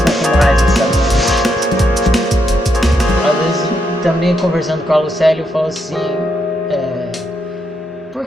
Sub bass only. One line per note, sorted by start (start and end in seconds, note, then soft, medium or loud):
0.34 0.41 C#2 medium
0.42 0.67 A#1 loud
0.68 0.75 A#1 medium
1.10 1.19 G#1 medium
2.06 2.13 A#1 medium
2.48 2.57 F1 medium
2.83 3.02 C#2 medium
3.00 3.11 F1 loud
3.09 3.17 A#1 medium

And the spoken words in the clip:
pouco mais essa minha resposta. Às vezes, também conversando com a Lucélia, eu falo assim, é, por